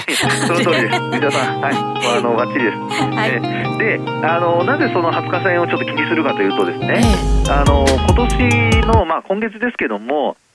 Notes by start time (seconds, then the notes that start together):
0.22 C3 G#3
0.27 A#2 G#3 A#3 C4 D#4 G#4
0.32 D#4
0.69 C5
0.90 A#4
1.22 G#4
1.43 G4
1.75 G#4
1.96 G#4
2.38 C5
2.59 A#4
2.91 G#4
2.99 C3 G#3 A#3
3.04 D#4
3.12 G4
3.44 F4
3.60 C3 D#3
3.65 A#3 C4 G4
3.70 D#4
4.07 A#4
4.28 G#4
4.60 G4
4.81 F4
5.13 G4
5.34 G4
5.76 C5
5.97 A#4
6.29 G#4
6.50 G4
6.80 C3 G3 A#3 F4
6.84 C4
7.03 G#1 C3 G#3 A#3 D#4 G#4, kick, closed hi-hat, crash, impact
7.14 cross-stick
7.45 C5, closed hi-hat
7.66 D#2 A#4, kick, closed hi-hat
7.87 snare, clap, closed hi-hat
7.98 G#4
8.09 G#1, kick, closed hi-hat
8.19 G4
8.30 closed hi-hat
8.40 G#2
8.51 G#4, closed hi-hat
8.72 G#1 G#4, kick, closed hi-hat
8.83 cross-stick
8.93 G#1, kick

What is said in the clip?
その通りです。内田さん、はい。あの、バッチリです。はい、で、あの、なぜその20日線をちょっと気にするかというとですね、ええ、あの、今年の、まあ今月ですけども、